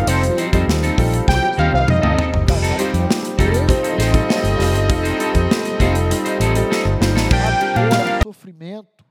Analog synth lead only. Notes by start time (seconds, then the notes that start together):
0.08 C5
1.29 G5
1.59 F5
1.75 F5
1.90 D#5
7.33 G5
7.76 F5
7.91 F5